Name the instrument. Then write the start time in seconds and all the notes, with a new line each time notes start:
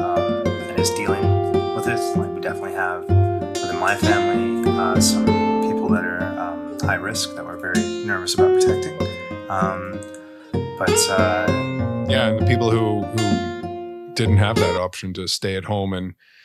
steel-string acoustic guitar
Already playing: C5
0.00 F4
0.16 D5
0.29 A#3
0.45 C5
0.60 F4
0.78 A#4
1.08 G4
1.22 G2 F4
1.54 G4
1.86 F4
2.15 G3
2.49 F4
3.09 G2 F4
3.41 D4
3.55 F4
3.72 G4
3.88 A#4
4.02 G3 F4
4.34 A#3
4.66 G4
4.95 D3 A3 C4 D4 C5
5.27 A4
5.89 A3
6.20 D4
6.83 D3 C5
7.14 D4
7.74 A3 F4
8.38 F#4
8.66 C3 C5
9.00 C5
9.31 D#4
9.61 G3
9.93 D#4
10.54 C3 A#4
10.87 G4 A#4
11.18 D#4 C5
11.48 C3 C5
11.79 A#2
12.08 A2
12.40 G2 F4
12.72 F4
13.02 D4
13.18 F4
13.31 A#3
13.63 F4
14.25 G2 A#4
14.56 G4 A#4